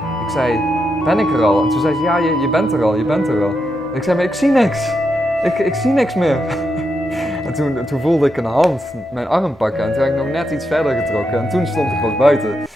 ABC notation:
X:1
M:6/8
L:1/16
Q:3/8=39
K:E
V:1 name="Flute"
b2 g2 c'2 b6 | B2 =c2 =d2 e4 f2 | e8- e2 z2 | c2 d2 e2 f2 g2 d2 |]
V:2 name="Harp"
[E,,F] D C D F D B,, D C D B,, D | =D,, =D =C D F D A,, D C D A,, D | [E,,DFGB]12 | E,, B, A, B, E B, G,, B, A, B, D B, |]